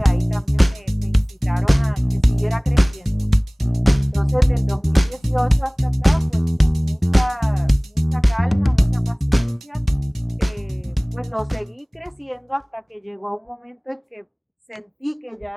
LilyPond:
<<
  \new Staff \with { instrumentName = "Fretless electric bass" } { \clef bass \time 4/4 \key ees \mixolydian \tempo 4 = 110 bes,,8. des,16 r8 aes,,8. r16 bes,,8 des,8 ces,8 | bes,,8. des,16 r8 aes,,8. r16 bes,,8 des,8 des,8 | c,8. ees,16 r8 bes,,8. r16 c,8 ees,8 e,8 | ees,8. f,16 r8 des,8. r16 ees,8 r16 f,16 g,16 ces,16 |
bes,,8. des,16 bes,8 r16 bes,,16 des,8 bes,,8 r16 aes,,16 c,16 ces,16 | bes,,8. des,16 bes,8 r16 bes,,16 des,8 bes,,8 r16 aes,,16 c,16 ces,16 | }
  \new DrumStaff \with { instrumentName = "Drums" } \drummode { \time 4/4 <hh bd>16 hh16 hh16 hh16 <hc bd sn>16 hh16 hh16 hh16 <hh bd>16 hh16 hh16 hh16 <hc bd sn>16 hh16 hh16 hh16 | <hh bd>16 hh16 hh16 hh16 <hc bd sn>16 hh16 hh16 hh16 <hh bd>16 hh16 hh16 hh16 <hc bd sn>16 hh16 hh16 hh16 | <hh bd>16 hh16 hh16 hh16 <hc bd sn>16 hh16 hh16 hh16 <hh bd>16 hh16 hh16 hh16 <hc bd sn>16 hh16 hh16 hh16 | <hh bd>16 hh16 hh16 hh16 <hc bd sn>16 hh16 hh16 hh16 <hh bd>16 hh16 hh16 hh16 <bd sn>8 toml16 tomfh16 |
<hh bd>16 hh16 hh16 hh16 <hc bd sn>16 hh16 hh16 hh16 <hh bd>16 hh16 hh16 hh16 <hc bd sn>16 hh16 hh16 hh16 | <hh bd>16 hh16 hh16 hh16 <hc bd sn>16 hh16 hh16 hh16 <hh bd>16 hh16 hh16 hh16 <bd sn>8 sn16 sn16 | }
>>